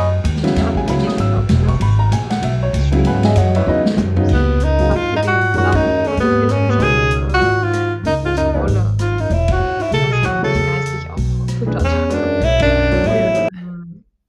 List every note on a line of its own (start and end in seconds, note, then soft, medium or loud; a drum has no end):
0.00 0.23 F#2 medium
0.24 0.55 D#2 loud
0.24 hi-hat pedal medium
0.24 ride medium
0.36 snare soft
0.43 0.85 C#3 medium
0.43 0.84 F#3 medium
0.43 0.85 B3 medium
0.43 0.85 E4 loud
0.43 snare soft
0.43 ride soft
0.56 0.86 E2 medium
0.56 0.75 E5 medium
0.56 snare soft
0.56 ride medium
0.75 0.88 G#5 loud
0.75 kick medium
0.86 1.04 C#2 medium
0.86 1.33 C#3 medium
0.86 1.33 F#3 medium
0.86 1.33 B3 medium
0.86 1.34 E4 medium
0.86 1.06 B5 medium
0.86 hi-hat pedal medium
0.86 ride medium
0.98 snare soft
1.06 1.18 D#6 medium
1.06 muted upright bass stroke soft
1.06 snare soft
1.17 1.48 G#1 medium
1.17 1.66 E6 loud
1.17 ride medium
1.37 kick medium
1.49 1.80 E1 loud
1.49 snare soft
1.49 hi-hat pedal medium
1.49 ride medium
1.68 1.80 C#6 loud
1.68 kick medium
1.68 ride medium
1.80 2.10 G#1 medium
1.80 2.00 B5 medium
1.80 ride medium
1.99 2.11 A#5 loud
2.12 2.42 A#1 loud
2.12 2.30 G#5 loud
2.12 hi-hat pedal medium
2.12 ride medium
2.30 2.42 F#5 medium
2.30 snare soft
2.30 ride medium
2.42 2.73 B1 medium
2.42 2.61 E5 medium
2.42 ride medium
2.63 2.70 C#5 medium
2.73 3.04 C#2 loud
2.73 hi-hat pedal medium
2.73 ride medium
2.92 3.33 C#3 medium
2.92 3.33 F#3 medium
2.92 3.34 B3 medium
2.92 3.34 E4 medium
2.92 ride medium
3.04 3.35 G#2 medium
3.04 3.24 B4 medium
3.04 3.24 F#5 medium
3.04 3.23 G#5 medium
3.04 3.24 B5 medium
3.04 ride medium
3.23 3.36 G#4 medium
3.23 3.36 D#5 medium
3.23 3.36 E5 medium
3.23 3.36 G#5 loud
3.23 snare medium
3.23 ride medium
3.36 3.66 F#2 loud
3.36 3.55 F#4 medium
3.36 3.55 C#5 medium
3.36 3.55 D#5 medium
3.36 3.55 F#5 loud
3.36 hi-hat pedal medium
3.36 ride medium
3.55 3.66 E4 medium
3.55 3.67 B4 medium
3.55 3.68 C#5 medium
3.55 3.67 E5 medium
3.55 ride medium
3.66 3.96 E2 medium
3.66 3.84 C#3 medium
3.66 3.84 F#3 medium
3.66 3.84 B3 medium
3.66 3.79 D#4 medium
3.66 3.84 E4 medium
3.66 3.80 G#4 medium
3.66 3.79 B4 medium
3.66 3.79 D#5 medium
3.86 snare medium
3.97 4.28 F#2 loud
3.97 hi-hat pedal medium
3.97 mid tom medium
4.16 4.28 C#3 medium
4.16 4.28 F#3 medium
4.16 4.28 B3 medium
4.16 4.29 D#4 medium
4.16 floor tom medium
4.29 4.88 C#2 medium
4.29 4.63 D#2 medium
4.29 kick medium
4.29 crash medium
4.33 4.66 B3 medium
4.60 4.94 F#2 medium
4.60 closed hi-hat soft
4.64 4.97 D#4 medium
4.79 4.91 C#3 medium
4.79 4.91 F#3 medium
4.79 4.91 B3 medium
4.79 4.91 F4 medium
4.79 4.91 G#4 medium
4.79 open hi-hat soft
4.91 5.51 G#2 medium
4.91 5.11 G#2 medium
4.91 open hi-hat soft
4.95 5.13 F4 medium
5.12 5.17 F#2 medium
5.12 5.20 D#4 medium
5.22 5.53 A#2 medium
5.22 cross-stick soft
5.22 closed hi-hat soft
5.27 5.54 F#4 medium
5.41 open hi-hat soft
5.54 5.83 F#2 medium
5.54 5.76 A#2 medium
5.54 6.01 D#3 medium
5.54 6.01 G#3 medium
5.54 6.01 C#4 soft
5.54 6.01 F#4 medium
5.54 5.77 F#4 medium
5.54 6.01 A#4 medium
5.54 open hi-hat soft
5.72 6.08 F#2 medium
5.72 6.08 D#4 medium
5.72 kick medium
5.72 ride medium
5.85 6.14 D#2 medium
6.04 6.18 F2 medium
6.04 6.18 C#4 medium
6.04 open hi-hat soft
6.17 6.50 D#2 medium
6.17 6.76 G#2 medium
6.17 6.53 B3 medium
6.17 open hi-hat soft
6.49 6.69 F#2 medium
6.49 6.71 C#4 medium
6.49 cross-stick medium
6.49 closed hi-hat soft
6.67 6.81 D#2 medium
6.67 6.84 B3 medium
6.79 7.38 C#2 medium
6.79 7.11 B2 medium
6.79 7.26 D#3 medium
6.79 7.26 G#3 soft
6.79 7.26 C#4 soft
6.79 7.26 F#4 soft
6.79 7.26 A#4 medium
6.79 open hi-hat soft
6.83 7.12 G#4 loud
7.11 closed hi-hat soft
7.29 7.63 A#2 medium
7.29 open hi-hat soft
7.34 7.65 F#4 loud
7.41 8.01 G#1 medium
7.41 open hi-hat soft
7.62 7.93 G#2 medium
7.62 7.93 F4 medium
7.73 cross-stick medium
7.73 closed hi-hat soft
8.03 8.63 C#2 medium
8.03 8.13 F#2 medium
8.03 8.14 D#4 medium
8.03 open hi-hat soft
8.23 8.35 G#2 medium
8.23 8.36 F4 medium
8.36 8.65 F#2 medium
8.36 8.66 D#4 medium
8.36 closed hi-hat soft
8.54 8.66 F3 medium
8.54 8.66 A#3 medium
8.54 8.66 D#4 medium
8.54 8.66 G#4 medium
8.54 8.66 B4 medium
8.67 9.26 G#1 medium
8.67 open hi-hat soft
8.99 9.20 G#2 medium
8.99 9.22 F4 medium
8.99 cross-stick medium
8.99 closed hi-hat soft
9.18 9.32 F#2 medium
9.18 9.34 D#4 medium
9.18 open hi-hat soft
9.30 9.59 E1 medium
9.30 9.49 A2 medium
9.30 9.54 E4 medium
9.30 open hi-hat soft
9.48 9.82 A2 medium
9.48 kick medium
9.48 ride medium
9.52 9.84 F#4 medium
9.60 9.90 D2 medium
9.80 9.91 G#2 medium
9.80 9.93 E4 medium
9.80 open hi-hat soft
9.91 10.21 B1 medium
9.91 10.13 C#3 medium
9.91 10.13 A4 medium
9.91 open hi-hat soft
10.11 10.24 B2 medium
10.11 10.27 G#4 medium
10.22 10.52 D#2 medium
10.22 10.42 A2 medium
10.22 10.43 F#4 medium
10.22 cross-stick soft
10.22 closed hi-hat soft
10.42 11.01 C#3 medium
10.42 10.53 F#3 medium
10.42 10.54 B3 medium
10.42 10.54 E4 medium
10.42 10.54 A4 medium
10.42 11.01 A4 medium
10.42 10.54 C#5 medium
10.54 11.14 E2 medium
10.54 open hi-hat soft
10.86 closed hi-hat medium
11.17 11.76 B1 medium
11.17 open hi-hat soft
11.48 cross-stick medium
11.48 closed hi-hat soft
11.66 11.78 E3 medium
11.66 11.78 A3 medium
11.66 11.78 D4 medium
11.66 11.78 G#4 medium
11.66 11.79 B4 medium
11.79 12.39 E2 medium
11.79 12.14 E2 medium
11.79 open hi-hat soft
11.84 12.15 C#4 medium
12.10 12.44 F#2 medium
12.10 12.56 G#3 medium
12.10 12.45 D4 medium
12.10 12.57 F#4 medium
12.10 12.57 B4 soft
12.10 12.57 C#5 medium
12.10 12.57 D5 medium
12.10 closed hi-hat soft
12.40 13.00 B1 medium
12.40 12.61 A2 medium
12.40 12.62 E4 loud
12.40 open hi-hat soft
12.60 13.07 F#2 medium
12.60 13.08 D4 loud
12.60 kick medium
12.60 ride medium
12.91 13.33 F#3 medium
12.91 13.33 B3 medium
12.91 13.33 E4 medium
12.91 13.33 A4 medium
12.91 13.33 C#5 medium
12.91 open hi-hat soft
13.03 13.48 A1 medium
13.03 13.48 A2 medium
13.03 13.48 E4 medium
13.03 open hi-hat soft
13.35 13.48 F3 medium
13.35 13.48 A#3 medium
13.35 13.48 D#4 medium
13.35 13.48 G#4 medium
13.35 13.48 C5 medium
13.35 closed hi-hat soft